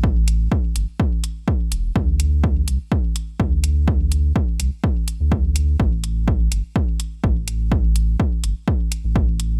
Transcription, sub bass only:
X:1
M:4/4
L:1/16
Q:"Swing 16ths" 1/4=125
K:Aphr
V:1 name="Sub bass" clef=bass
A,,,4 z2 G,,, z6 z E,,,2 | D,,6 C,, z4 z D,,4- | D,,4 z2 C,, z4 D,,4- D,, | A,,,6 G,,, z4 z A,,,4- |
A,,,4 z2 G,,, z4 A,,,4- A,,, |]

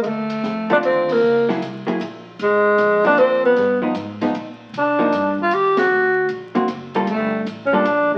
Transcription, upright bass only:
X:1
M:3/4
L:1/8
Q:"Swing" 1/4=154
K:Dphr
V:1 name="Upright bass" clef=bass
D,,2 F,,2 E,,2 | _D,,2 C,, z B,,,2 | _A,,,2 B,,,2 F,,2 | G,,2 _A,,2 ^A,,2 |
C,2 G,,2 E,,2 | D,,2 B,,,2 ^F,,,2 | G,,,2 A,,,2 B,,,2 |]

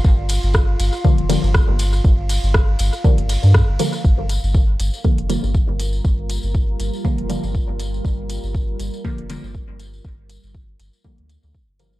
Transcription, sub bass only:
X:1
M:4/4
L:1/16
Q:"Swing 16ths" 1/4=120
K:Gm
V:1 name="Sub bass" clef=bass
G,,,3 G,,,3 G,,, z2 F,,,2 G,,,2 G,,,3 | G,,,3 G,,,3 G,,, z2 G,,,2 G,,2 G,,, z2 | G,,,3 G,,,3 G,,, z2 F,,,2 G,,,2 G,,,3 | G,,,3 G,,,3 G,,, z2 F,,,2 G,,,2 G,,,3 |
G,,,3 G,,,3 G,,, z2 F,,,2 G,,,2 G,,,3 | G,,,3 G,,,3 G,,, z2 D,,2 D,, z G,,,3 |]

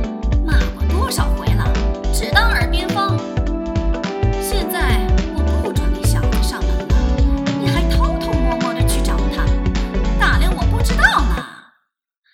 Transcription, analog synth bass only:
X:1
M:4/4
L:1/16
Q:"Swing 16ths" 1/4=105
K:Amix
V:1 name="Analog synth bass" clef=bass
z A,,, z B,,, D,, D,,2 z A,,, z A,, z A,,, z G,,, z | A,,,2 A,,, z A,, A,, z A,,, z A,,, A,,, z2 A,, z G,,, | z A,,, z B,,, D,, D,,2 z A,,, z A,, z A,,, z A,,, z | B,,,2 B,,, z B,, B,, A,,,3 A,,, A,,, z2 A,, G,,,2- |
G,,, G,,, z A,,, F,,, F,,, F,,,4 F,, z F,,, z A,,, z |]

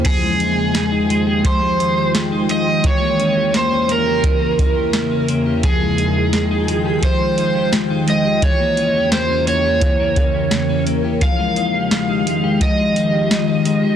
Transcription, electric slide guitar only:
X:1
M:4/4
L:1/8
Q:1/4=86
K:Fm
V:1 name="Electric slide guitar"
A4 c2 z e | ^c2 =c B4 z | A4 c2 z e | ^c2 =c ^c4 z |
f4 e4 |]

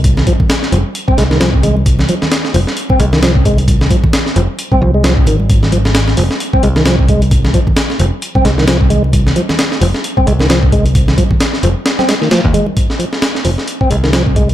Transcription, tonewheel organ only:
X:1
M:4/4
L:1/16
Q:"Swing 16ths" 1/4=132
K:Cdor
V:1 name="Tonewheel organ" clef=bass
z2 F, z3 F, z2 C _A, E, F, z A, z | z2 F, z3 F, z2 C _A, E, F, z A, z | z2 F, z3 F, z2 C F, _A, F, z E, z | z2 F, z3 F, z2 C _A, E, F, z A, z |
z2 F, z3 F, z2 C _A, E, F, z A, z | z2 F, z3 F, z2 C _A, E, F, z A, z | z2 F, z3 F, z2 C _A, E, F, z A, z | z2 F, z3 F, z2 C _A, E, F, z A, z |]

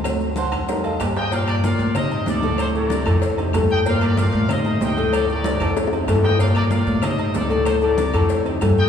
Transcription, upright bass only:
X:1
M:4/4
L:1/8
Q:1/4=189
K:Gm
V:1 name="Upright bass" clef=bass
D,,3 F,,3 G,,2- | G,,3 A,,3 D,,2- | D,,3 F,,3 G,,2- | G,,3 A,,3 D,,2- |
D,,3 F,,3 G,,2- | G,,3 A,,3 D,,2- | D,,3 F,,3 G,,2 |]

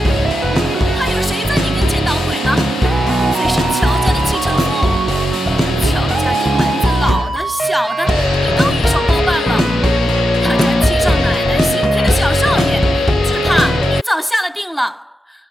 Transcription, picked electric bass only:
X:1
M:4/4
L:1/16
Q:1/4=120
K:Gb
V:1 name="Picked electric bass" clef=bass
D,,,2 z F,,,2 z G,,, z G,,,2 z A,,,3 D,,,2 | F,,,2 z D,,2 z C,,2 C,,2 z E,,,2 z C,,2 | D,,,2 z F,,,2 z G,,, z G,,,2 z E,,,3 D,,,2 | F,,,2 z D,,2 z C,,2 z8 |
G,,,3 E,,,3 G,,, z D,,,2 z B,,,3 B,,,2 | B,,,3 B,,,3 D,,,2 F,,,2 z F,,,2 z D,,2 | G,,,3 E,,,3 G,,, z G,,,2 z E,,,3 G,,,2 |]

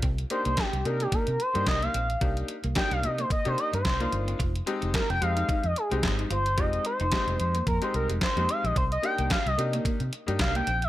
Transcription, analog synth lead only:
X:1
M:4/4
L:1/16
Q:"Swing 16ths" 1/4=110
K:Cm
V:1 name="Analog synth lead"
z2 c c G2 B G B2 c c e f3- | f z3 g f e c e c e c4- c- | c z3 B g f3 e A2 z2 c2 | e2 c6 B c B2 c2 f e |
c e g2 f e2 z4 z f g2 e |]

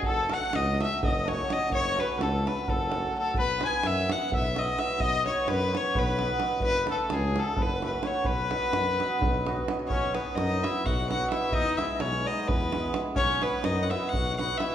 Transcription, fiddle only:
X:1
M:7/8
L:1/16
Q:1/4=128
K:Bmix
V:1 name="Fiddle"
A2 f2 d2 e2 d2 c2 d2 | c2 B2 A2 B2 A4 A2 | B2 g2 e2 f2 e2 d2 e2 | d2 c2 B2 c2 B6 |
B2 A2 G2 A2 B2 B2 c2 | B12 z2 | c2 B2 d2 e2 f2 f2 e2 | d2 e2 c2 d2 B4- B/2 z3/2 |
c2 B2 d3/2 f/2 e2 f2 f2 e2 |]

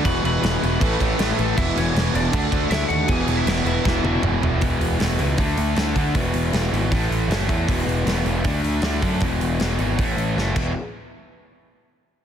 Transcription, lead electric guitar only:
X:1
M:4/4
L:1/16
Q:1/4=157
K:Dlyd
V:1 name="Lead electric guitar"
[Bb]2 [Bb]2 [Bb]8- [Bb]2 z2 | [Ee]2 [Cc]4 [Dd]4 z2 [Ee]2 [Ff]2 | [Gg]3 [Ee] [Ee]2 [Ee]6 z4 | z16 |
z16 | z16 | z16 | z16 |]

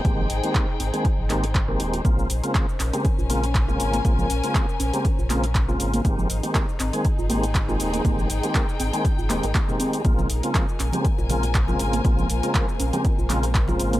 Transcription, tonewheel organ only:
X:1
M:4/4
L:1/16
Q:"Swing 16ths" 1/4=120
K:Bbdor
V:1 name="Tonewheel organ"
[E,A,B,CG]2 z [E,A,B,CG]2 z2 [E,A,B,CA] z2 [E,A,B,CG] z2 [E,A,B,CG]3 | [D,A,B,CF]2 z [D,A,B,CF]2 z2 [D,A,B,CG] z2 [D,A,B,CF] z2 [D,A,B,CF]3 | [D,A,B,CF]2 z [D,A,B,CF]2 z2 [D,A,B,CG] z2 [D,A,B,CF] z2 [D,A,B,CF]3 | [E,A,B,CG]2 z [E,A,B,CG]2 z2 [E,A,B,CA] z2 [E,A,B,CG] z2 [E,A,B,CG]3 |
[E,A,B,CG]2 z [E,A,B,CG]2 z2 [E,A,B,CA] z2 [E,A,B,CG] z2 [E,A,B,CG]3 | [D,A,B,CF]2 z [D,A,B,CF]2 z2 [D,A,B,CG] z2 [D,A,B,CF] z2 [D,A,B,CF]3 | [D,A,B,CF]2 z [D,A,B,CF]2 z2 [D,A,B,CG] z2 [D,A,B,CF] z2 [D,A,B,CF]3 |]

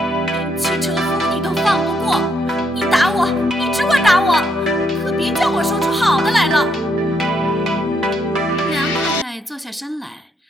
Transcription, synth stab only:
X:1
M:4/4
L:1/16
Q:"Swing 16ths" 1/4=130
K:Em
V:1 name="Synth stab"
[G,EB]2 [G,EB] z2 [G,EB] z2 [G,Ed] z [G,Ed] z2 [G,EB] [G,EB]2- | [G,EB]2 [G,EB] z2 [G,EB] z2 [G,Ed] z4 z [G,EB]2- | [G,EB]2 [G,EB] z2 [G,EB] z2 [G,Ed] z4 z [G,EB]2- | [G,EB]2 [G,EB] z2 [G,EB] z2 [G,Ed] z4 z [G,EB]2- |
[G,EB]2 [G,EB] z2 [G,EB] z2 [G,Ed] z [G,Ed] z2 [G,EB] [G,EB]2 |]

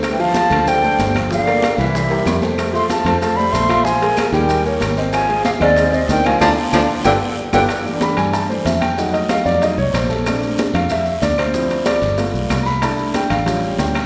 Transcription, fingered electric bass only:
X:1
M:4/4
L:1/8
Q:1/4=187
K:Flyd
V:1 name="Fingered electric bass" clef=bass
D,,3 D,,3 G,,,2- | G,,,3 C,,3 F,,2- | F,,3 F,,3 _B,,,2- | _B,,,3 _E,,3 _A,,,2- |
_A,,,3 _E,,3 D,,2 | D,, z D,, z G,,, z2 G,,, | z3 G,,3 F,,2- | F,,3 F,,2 C,, _B,,,2- |
_B,,,3 F,,3 D,,2- | D,,3 G,,,2 B,,, C,,2- | C,,3 A,,,3 D,,2 |]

